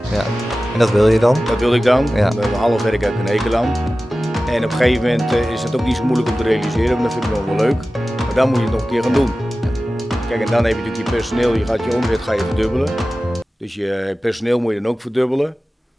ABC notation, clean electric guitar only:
X:1
M:4/4
L:1/8
Q:1/4=125
K:Bbm
V:1 name="Clean electric guitar"
z d B c d B2 A- | A3 z4 z | z A B d3 d2 | B3 A B B2 z |
z d B c d B2 A- | A3 z4 z | z =A B c3 c2 |]